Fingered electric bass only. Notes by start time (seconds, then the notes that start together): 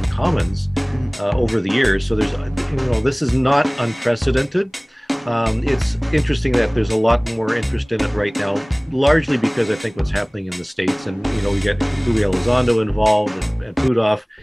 Already playing: F#1
1.32 F#1
1.84 F#1
4.22 A1
5.46 A1
7.11 A1
7.63 C2
7.99 A1
9.99 G1
11.24 F#1
12.89 F#1
13.41 A1
13.77 D2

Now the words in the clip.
of Commons mm-hmm. uh, over the years. So there's you know this is not unprecedented. Um, it's interesting that there's a lot more interest in it right now, largely because I think what's happening in the states, and you know we get Luis Elizondo involved and, and Puthoff,